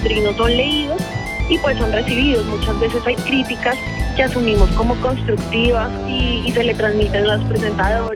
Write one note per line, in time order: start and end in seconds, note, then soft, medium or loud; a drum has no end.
0.00 0.43 A2 medium
0.00 0.14 A2 medium
0.00 0.16 E3 medium
0.00 0.70 A3 medium
0.00 1.52 C4 medium
0.00 0.16 B5 loud
0.00 kick medium
0.16 0.28 F#1 medium
0.16 0.97 E3 medium
0.16 0.30 C6 medium
0.16 closed hi-hat medium
0.16 tambourine medium
0.30 0.85 D6 loud
0.43 0.67 A1 loud
0.43 2.61 A2 medium
0.43 kick loud
0.43 closed hi-hat medium
0.43 tambourine medium
0.71 1.25 A3 medium
0.71 closed hi-hat medium
0.71 tambourine medium
0.98 1.80 E3 medium
0.98 1.12 A5 loud
0.98 snare loud
0.98 closed hi-hat medium
0.98 tambourine loud
1.11 1.26 B5 loud
1.26 2.07 A3 medium
1.26 1.40 C6 medium
1.26 closed hi-hat medium
1.26 tambourine medium
1.40 1.53 D6 loud
1.40 kick medium
1.53 2.90 C4 medium
1.53 1.69 B5 medium
1.53 closed hi-hat medium
1.66 2.02 A2 medium
1.66 1.82 A5 loud
1.81 2.33 E3 medium
1.81 1.95 G5 loud
1.81 kick medium
1.81 closed hi-hat medium
1.81 tambourine soft
1.96 2.08 F#5 medium
2.07 2.19 C2 medium
2.07 2.89 A3 medium
2.07 2.22 G5 loud
2.07 snare medium
2.07 closed hi-hat medium
2.07 tambourine loud
2.22 2.35 F#5 medium
2.22 kick medium
2.35 2.59 E2 medium
2.35 3.17 E3 medium
2.35 2.49 E5 medium
2.35 closed hi-hat medium
2.35 tambourine medium
2.48 3.00 D5 loud
2.48 snare soft
2.62 2.86 C2 medium
2.62 4.00 A2 medium
2.62 kick loud
2.62 closed hi-hat medium
2.62 tambourine medium
2.90 3.44 A3 medium
2.90 closed hi-hat medium
2.90 tambourine medium
3.17 3.99 E3 medium
3.17 3.31 F#5 medium
3.17 snare loud
3.17 closed hi-hat loud
3.17 tambourine loud
3.32 3.46 G5 medium
3.45 4.26 A3 medium
3.45 3.60 A5 loud
3.45 closed hi-hat medium
3.45 tambourine medium
3.60 3.74 B5 medium
3.72 4.82 C4 medium
3.72 3.86 C6 loud
3.72 closed hi-hat medium
3.72 tambourine soft
3.86 3.98 A1 medium
3.86 4.02 B5 medium
3.99 4.25 F#1 medium
3.99 4.54 E3 medium
3.99 4.15 A5 medium
3.99 kick medium
3.99 closed hi-hat medium
4.16 4.29 G5 medium
4.27 4.52 G1 medium
4.27 4.82 A3 medium
4.27 4.42 F#5 medium
4.27 snare medium
4.27 tambourine medium
4.43 4.80 E5 medium
4.54 4.79 A1 medium
4.54 4.82 E3 medium
4.54 snare medium
4.54 tambourine medium
4.70 snare medium
4.82 5.08 A1 medium
4.82 5.08 A2 loud
4.82 kick loud
4.82 crash loud
4.82 tambourine medium
5.09 5.35 A1 medium
5.09 5.31 A2 medium
5.09 ride medium
5.09 tambourine medium
5.37 5.63 E2 medium
5.37 5.64 E3 medium
5.37 snare loud
5.37 ride medium
5.37 tambourine medium
5.65 6.16 G2 medium
5.65 6.19 G3 loud
5.65 kick loud
5.65 ride medium
5.65 tambourine medium
5.93 ride medium
6.20 6.45 F2 loud
6.20 6.46 F3 medium
6.20 kick medium
6.20 ride medium
6.47 6.98 A1 medium
6.47 7.00 A2 loud
6.47 snare loud
6.47 ride medium
6.47 tambourine medium
6.75 ride medium
6.75 tambourine medium
7.01 7.27 A1 medium
7.01 7.28 A2 loud
7.01 kick loud
7.01 ride loud
7.01 tambourine medium
7.28 7.54 A1 medium
7.28 7.51 A2 medium
7.28 ride medium
7.28 tambourine medium
7.56 7.82 E2 medium
7.56 7.83 E3 loud
7.56 snare loud
7.56 ride medium
7.56 tambourine loud
7.83 8.08 G2 medium
7.83 8.08 G3 loud
7.83 kick loud
7.83 ride medium
7.83 tambourine medium